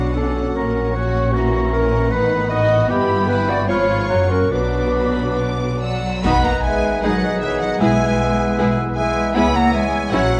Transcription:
Already playing: double bass section B1, cello section B2, bassoon F#3, violin section B3 F#5, viola section D4 F#4, clarinet F#4, french horn section F#4, flute D6
0.15 violin section C#4, clarinet A4, french horn section A4
0.55 double bass section A#1, cello section A#2, viola section C#4, violin section C#4, french horn section A#4, clarinet A#4, oboe A#5, flute C#6
0.95 violin section F#4, french horn section C#5, clarinet C#5, oboe F#5
1.33 bassoon E3, violin section A#3 F#5, viola section E4, french horn section F#4, clarinet F#4, oboe A#5
1.72 violin section C#4, clarinet A#4, french horn section A#4
2.11 double bass section A1, cello section A2, bassoon D#3, viola section B3 D#4, violin section D#4, clarinet B4, french horn section B4, oboe B5, flute B5
2.50 violin section F#4, clarinet D#5, french horn section D#5, oboe F#5
2.89 double bass section G1, cello section G2, bassoon E3, violin section B3 B5, viola section E4, clarinet G4, french horn section G4, oboe G5, flute B5
3.29 bassoon E3, violin section E4, french horn section B4, clarinet B4, flute B5
3.49 violin section F#4, clarinet D5, french horn section D5
3.68 double bass section G#1, cello section G#2, bassoon F3, viola section F4, violin section F4 C#6, clarinet C#5, french horn section C#5, oboe F5, flute B5
4.09 double bass section F#1, cello section F#2, bassoon F#3, viola section A#3 F#4, oboe F#5, flute A#5
4.30 violin section C#4, clarinet A#4, french horn section A#4, flute C#6
4.51 double bass section B1, cello section B2, bassoon F#3, viola section B3, violin section D4 D6, clarinet B4, french horn section B4, oboe D5, flute D6
4.96 violin section B5
5.39 violin section D6
5.81 cello section F#3, french horn section F#3, flute D5, violin section F#5 E6
6.23 double bass section B1, viola section D#3 D#4, trombone section D#3 B3, cello section B3, french horn section B3, bassoon D#4, violin section F#4 B4 B5, clarinet B4, trumpet section B4, flute F#5, oboe F#5, concert bass drum, crash
6.43 cello section A#3, french horn section A#3, flute F#5, violin section A#5
6.64 cello section G#3, french horn section G#3, flute E5, violin section G#5
7.01 double bass section B1, cello section F#3, viola section G#3 D#4, bassoon D#4, violin section G#4 B4 F#5, trumpet section G#4, clarinet B4, flute D#5, oboe G#5
7.06 french horn section F#3
7.41 cello section E3, french horn section E3, flute C#5, violin section E5, oboe F#5
7.61 cello section F#3, french horn section F#3, flute D#5, violin section F#5
7.80 double bass section B1, trombone section E3, viola section G#3 E4, cello section G#3, french horn section G#3, bassoon B3, trumpet section E4, violin section G#4 B4 G#5, clarinet B4, flute E5, oboe E5
8.58 double bass section B1, viola section G#3 E4, violin section G#4 B4
8.96 cello section G#3, french horn section G#3, bassoon B3, clarinet B4, flute E5, oboe E5, violin section G#5
9.33 double bass section C#2, viola section G#3 E4, bassoon B3, cello section B3, trombone section B3, french horn section B3, violin section E4 B4 B5, clarinet C#5, oboe E5, flute G#5
9.55 cello section A#3, french horn section A#3, flute F#5, violin section A#5
9.72 cello section G#3, french horn section G#3, bassoon B3, clarinet C#5, flute E5, oboe E5, violin section G#5
10.11 double bass section A#1, bassoon F#3, cello section F#3, french horn section F#3, trombone section C#4, viola section C#4 E4, trumpet section F#4, violin section F#4 F#5, flute C#5, clarinet C#5, oboe E5

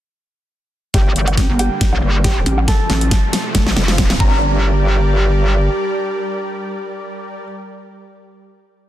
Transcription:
0.94 wobble bass G1, supersaw synth D3 G3 A#3, felt piano G4 G5, kick, snare, closed hi-hat, riser
1.16 wobble bass G1, closed hi-hat
1.28 closed hi-hat, low woodblock
1.37 wobble bass A1, kick, snare, closed hi-hat
1.49 wobble bass G1
1.59 felt piano G4 G5, open hi-hat, low woodblock
1.81 kick, snare, closed hi-hat
1.93 wobble bass A#1, low woodblock
2.03 wobble bass G1
2.24 felt piano G4 G5, kick, snare, closed hi-hat
2.46 wobble bass A1, brass ensemble G3 D4 G4, closed hi-hat
2.58 low woodblock
2.68 supersaw synth C3 F3 A3, felt piano A4 A5, kick, snare, closed hi-hat
2.90 wobble bass A1, snare, closed hi-hat
3.01 closed hi-hat
3.11 kick, snare, closed hi-hat
3.33 snare, open hi-hat
3.55 wobble bass F1, kick, snare, closed hi-hat
3.66 wobble bass A1, snare
3.76 wobble bass F1, snare
3.88 brass ensemble F3 C4 F4, snare
3.98 kick, snare, closed hi-hat
4.10 snare
4.20 wobble bass G1, supersaw synth G3 G4 A#4 D5, brass ensemble G3 D4 G4, felt piano A#5, kick

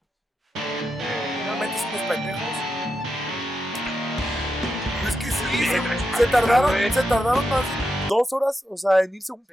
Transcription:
0.56 distorted electric guitar D2 A2 D3, string section F#3 D4 A4, lead electric guitar D5
0.60 shakuhachi A4 A#4
0.79 distorted electric guitar D2 A2
1.01 distorted electric guitar D#2 A#2 D#3, lead electric guitar F#5
1.06 shakuhachi C#5
1.24 distorted electric guitar F#2 C#3 F#3, string section F#3 C#4 C#5
1.35 shakuhachi D#5, lead electric guitar G5
1.48 shakuhachi F#5, lead electric guitar A5
1.70 distorted electric guitar A2 E3 A3, string section D4 A4
1.80 shakuhachi G5, lead electric guitar A#5
1.91 distorted electric guitar A#2 F3 A#3, shakuhachi D5, lead electric guitar G5
2.15 distorted electric guitar D2 A2
2.34 lead electric guitar A5
2.38 distorted electric guitar D#2 A#2 D#3, shakuhachi F#5
2.60 distorted electric guitar F#2 C#3 F#3
2.83 distorted electric guitar D2 A2
3.05 distorted electric guitar D2 A2 D3
3.29 distorted electric guitar F#2 C#3 F#3, string section C#4 C#5
3.74 distorted electric guitar D#2 A#2 D#3, string section A#3 D#4 D#5
4.18 picked electric bass D1, distorted electric guitar D2 A2 D3, kick, crash
4.41 crash
4.63 picked electric bass A1, distorted electric guitar A2 E3 A3, snare, crash
4.85 picked electric bass D1, distorted electric guitar D2 A2 D3, kick, crash
5.09 picked electric bass D1, distorted electric guitar D2 A2, kick, crash
5.31 picked electric bass F#1, distorted electric guitar F#2 C#3 F#3, kick, crash
5.53 picked electric bass A#1, distorted electric guitar A#2 F3 A#3, snare, crash
5.77 crash
5.99 picked electric bass A1, distorted electric guitar A2 E3 A3, kick, crash
6.21 picked electric bass F#1, distorted electric guitar F#2 C#3 F#3, kick, crash
6.44 picked electric bass D1, distorted electric guitar D2 A2, snare, crash
6.67 picked electric bass A1, distorted electric guitar A2 E3 A3, kick, crash
6.88 picked electric bass A#1, distorted electric guitar A#2 F3 A#3, kick, crash
7.12 picked electric bass D1, distorted electric guitar D2 A2, kick, crash
7.34 picked electric bass G1, distorted electric guitar G2 D3 G3, snare, crash
7.57 picked electric bass D#1, distorted electric guitar D#2 A#2 D#3, kick, crash
7.79 picked electric bass G1, distorted electric guitar G2 D3 G3, kick, crash
8.02 crash

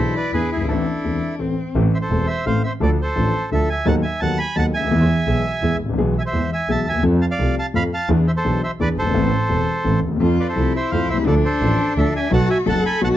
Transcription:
Already playing: grand piano B1 E3, cello E4, bandoneon A4 C5
0.00 double bass B1, grand piano B2 B3 D4 G#4
0.16 bandoneon B4 D5
0.33 double bass E2, grand piano E2 E3 B3 D4 G#4, bandoneon G#4 B4
0.51 bandoneon E4 G#4
0.56 grand piano F#1
0.61 grand piano G1
0.65 grand piano G#1 E3, bandoneon E4 A4
0.69 grand piano A1 A2 A3 C4 A4, cello D4
1.04 grand piano E1 E2 E3 A3 C4 A4
1.39 grand piano A1 A2 E3 A3 C4 A4, cello C4
1.75 double bass A1, grand piano A1 A2 E3 A3 C4 A4
1.94 bandoneon C5 E5
2.01 bandoneon A4 C5
2.10 double bass E1, grand piano E1 E2 E3 A3 C4 A4
2.27 bandoneon C5 E5
2.46 grand piano A1 A2 E3 A3 C4 A4, double bass A1, bandoneon C5 F5
2.64 bandoneon C5 E5
2.80 grand piano D2 D3 F3 A3 D4 A4, double bass D2, bandoneon A4 D5
3.02 bandoneon A4 C5
3.16 grand piano A1 A2 F3 A3 D4 A4, double bass A1
3.51 grand piano D2 D3 F3 A3 D4 A4, double bass D2, bandoneon A4 E5
3.70 bandoneon E5 G#5
3.85 grand piano D#2 D#3 F#3 B3 D#4 A4, double bass D#2, bandoneon F#5 A5
4.02 bandoneon E5 G#5
4.20 double bass D#2, grand piano D#2 D#3 F#3 B3 D#4 A4, bandoneon F#5 A5
4.38 bandoneon G#5 B5
4.56 grand piano D#2 D#3 F#3 B3 D#4 A4, double bass D#2, bandoneon F#5 A5
4.74 double bass D2, bandoneon E5 G#5
4.79 grand piano C#2
4.83 grand piano D2
4.88 grand piano D#2 E2 E3 G#3 B3 G#4, double bass E2
5.27 double bass B1, grand piano B1 B2 E3 G#3 B3 G#4
5.62 double bass E2, grand piano E2 E3 G#3 B3 G#4
5.80 double bass A1
5.85 grand piano G#1 A1
5.94 grand piano A#1, double bass B1
5.98 grand piano B1 B2 E3 G#3 B3 G#4
6.19 bandoneon E5 G#5
6.26 bandoneon C5 E5
6.33 grand piano E2 E3 G#3 B3 G#4, double bass E2
6.53 bandoneon E5 G#5
6.68 double bass B1, grand piano B1 B2 E3 G#3 B3 G#4, bandoneon E5 A5
6.87 grand piano D2, double bass D#2, bandoneon E5 G#5
6.95 grand piano D#2 E2
7.03 double bass F2, grand piano F2 F3 A3 C4 A4
7.22 bandoneon F5 A5
7.31 bandoneon D5 F5
7.39 double bass C2, grand piano C2 C3 F3 A3 C4 A4
7.59 bandoneon F5 A5
7.74 grand piano F2 F3 A3 C4 A4, double bass F2, bandoneon F5 B5
7.94 bandoneon F5 A5
8.09 grand piano E2 E3 B3 D4 G#4, double bass E2
8.27 bandoneon C5 E5
8.37 bandoneon A4 C5
8.45 grand piano B1 B2 E3 B3 D4 G#4, double bass B1
8.64 bandoneon C5 E5
8.80 double bass E2, grand piano E2 E3 B3 D4 G#4, bandoneon B4 D5
8.98 double bass G1, bandoneon A4 C5
9.02 grand piano F#1 G1
9.11 grand piano G#1 A1 A2 E3 B3 C4 A4
9.16 double bass A1
9.49 grand piano E1 E2 E3 B3 C4 A4, double bass E1
9.84 grand piano A1 A2 E3 B3 C4 A4, double bass A1
10.03 double bass D#2
10.08 grand piano D2 D#2
10.16 grand piano E2
10.20 grand piano F2 F3 A3 C4 A4, double bass F2, cello F4
10.40 bandoneon B4 D5
10.49 bandoneon A4 C5
10.56 grand piano C2 C3 F3 A3 C4 A4, double bass C2, cello E4
10.76 bandoneon C5 E5
10.91 double bass F2, grand piano F2 F3 A3 C4 A4, bandoneon C5 F5
11.10 grand piano B1, double bass C2, bandoneon C5 E5
11.17 grand piano C2
11.23 grand piano C#2 D2 D3 F3 D4, cello D4, bandoneon D5
11.27 double bass D2, grand piano E4 A4, bandoneon A4
11.45 bandoneon A4 C5
11.61 double bass A1, grand piano A1 A2 F3 D4 E4 A4
11.97 double bass D2, grand piano D2 D3 F3 D4 E4 A4, bandoneon A4 E5
12.16 bandoneon E5 G#5
12.31 grand piano B1 B2 F#3 B3 D#4 A4, double bass B1, cello F#4, bandoneon F#5 A5
12.50 bandoneon E5 G#5
12.66 grand piano F#1 F#2 F#3 B3 D#4 A4, double bass F#1, cello A4, bandoneon F#5 A5
12.86 bandoneon G#5 B5
13.01 grand piano B1 B2 F#3 B3 D#4 A4, double bass B1, cello F#4, bandoneon F#5 A5

